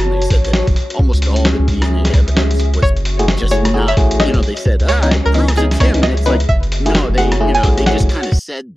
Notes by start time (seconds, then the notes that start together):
Already playing: F#1 F#4 C#5 A5
0.22 closed hi-hat
0.30 A1, kick, open hi-hat
0.45 closed hi-hat
0.53 snare
0.67 F#1, kick, closed hi-hat
0.76 C#4, open hi-hat
0.90 closed hi-hat
0.99 kick
1.13 C#2 G#4, closed hi-hat
1.22 open hi-hat
1.36 closed hi-hat
1.45 snare
1.59 C#2
1.67 E5, kick, open hi-hat
1.82 cross-stick, closed hi-hat
2.05 snare, closed hi-hat
2.14 C#2, kick, cross-stick, open hi-hat
2.28 closed hi-hat
2.37 snare
2.51 closed hi-hat
2.60 open hi-hat
2.74 closed hi-hat
2.82 F#1 F#4 C#5, kick
2.96 closed hi-hat
3.05 open hi-hat
3.19 A3 E4 F#4 G#4 C#5, closed hi-hat
3.28 snare
3.42 F#1
3.51 A3 E4 F#4 G#4 C#5, open hi-hat
3.65 cross-stick, closed hi-hat
3.74 A3 E4 F#4 G#4
3.88 E5, closed hi-hat
3.97 A1 A3 E4 F#4 G#4, kick, open hi-hat
4.11 closed hi-hat
4.20 D#5, snare
4.34 F#1, kick, closed hi-hat
4.43 C#4, open hi-hat
4.57 G#4, closed hi-hat
4.66 kick
4.80 C#2, closed hi-hat
4.88 C#5, open hi-hat
5.03 E3 B3 C#4 D#4, closed hi-hat
5.11 snare
5.26 C#2 A#4
5.34 E3 B3 C#4 D#4 E5, open hi-hat
5.48 cross-stick, closed hi-hat
5.57 E3 B3 C#4 D#4 G#4
5.71 snare, closed hi-hat
5.80 C#2 E3 B3 C#4 D#4 C#5, kick, cross-stick, open hi-hat
5.94 E3 B3 C#4 D#4, closed hi-hat
6.03 D#5, snare
6.17 closed hi-hat
6.26 E3 B3 C#4 D#4 B4, open hi-hat
6.40 closed hi-hat
6.49 F#1 F#4 E5, kick
6.63 closed hi-hat
6.72 open hi-hat
6.86 A3 E4 F#4 G#4 C#5, closed hi-hat
6.95 snare
7.09 F#1
7.18 A3 E4 F#4 G#4 F#5, open hi-hat
7.32 cross-stick, closed hi-hat
7.40 A3 E4 F#4 G#4
7.55 G#5, closed hi-hat
7.63 A1 A3 E4 F#4 G#4, kick, open hi-hat
7.78 closed hi-hat
7.86 F#5, snare
8.00 F#1, kick, closed hi-hat
8.09 C#4, open hi-hat
8.23 closed hi-hat
8.32 kick